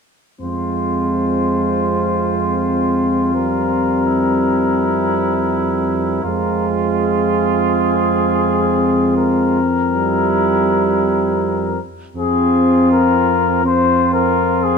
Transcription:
0.41 6.20 F2 soft
0.41 3.31 G#3 soft
0.41 6.20 C4 soft
0.41 4.08 F4 soft
0.41 3.31 C5 soft
3.35 6.20 G3 soft
3.35 6.66 A#4 soft
4.06 6.23 E4 soft
6.24 11.80 F2 soft
6.24 9.59 G#3 soft
6.24 11.80 C4 medium
6.24 9.59 F4 medium
6.97 9.13 G#4 medium
9.17 11.80 A#4 medium
9.90 11.79 G3 medium
9.90 11.79 E4 soft
12.15 14.77 F2 soft
12.15 13.60 C4 soft
12.15 13.61 C4 soft
12.15 13.61 F4 soft
12.15 12.88 G#4 medium
12.92 13.64 A#4 medium
13.64 14.77 C4 soft
13.64 14.77 F4 soft
13.64 14.13 C5 medium
14.14 14.65 A#4 medium
14.63 14.77 G#4 medium

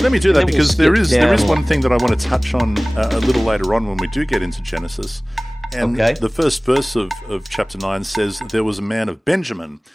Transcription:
0.00 0.43 C#2 loud
0.00 snare loud
0.00 closed hi-hat medium
0.35 open hi-hat soft
0.44 0.69 C#2 medium
0.48 closed hi-hat soft
0.48 open hi-hat medium
0.61 closed hi-hat soft
0.69 1.92 C#2 loud
0.69 kick loud
0.69 closed hi-hat medium
0.96 closed hi-hat soft
1.04 closed hi-hat medium
1.21 open hi-hat soft
1.21 low woodblock medium
1.39 snare loud
1.39 closed hi-hat medium
1.48 open hi-hat medium
1.56 low woodblock medium
1.73 closed hi-hat medium
1.82 closed hi-hat soft
1.91 1.99 G#1 medium
1.99 open hi-hat medium
1.99 low woodblock soft
2.02 low woodblock soft
2.04 low woodblock soft
2.07 2.97 C#2 loud
2.07 kick loud
2.07 closed hi-hat medium
2.07 low woodblock soft
2.12 low woodblock soft
2.25 snare soft
2.34 kick medium
2.34 closed hi-hat soft
2.42 closed hi-hat medium
2.60 kick loud
2.60 open hi-hat soft
2.60 low woodblock medium
2.77 snare loud
2.77 closed hi-hat medium
2.86 low woodblock soft
2.95 3.46 B1 loud
3.03 open hi-hat soft
3.12 snare medium
3.12 closed hi-hat medium
3.20 snare medium
3.20 closed hi-hat soft
3.30 open hi-hat medium
3.35 snare loud
3.35 closed hi-hat soft
3.47 8.80 D#1 medium
3.64 closed hi-hat medium
3.99 closed hi-hat medium
3.99 low woodblock medium
4.33 closed hi-hat medium
4.33 low woodblock medium
4.68 closed hi-hat medium
4.77 closed hi-hat soft
4.77 low woodblock soft
5.03 closed hi-hat medium
5.38 closed hi-hat medium
5.38 low woodblock medium
5.64 low woodblock soft
5.72 closed hi-hat medium
6.07 closed hi-hat medium
6.16 closed hi-hat soft
6.42 closed hi-hat medium
6.76 closed hi-hat medium
6.76 low woodblock medium
7.11 closed hi-hat medium
7.11 low woodblock medium
7.46 closed hi-hat medium
7.54 closed hi-hat soft
7.54 low woodblock soft
7.80 closed hi-hat medium
8.15 closed hi-hat medium
8.15 low woodblock medium
8.41 low woodblock soft
8.50 closed hi-hat medium

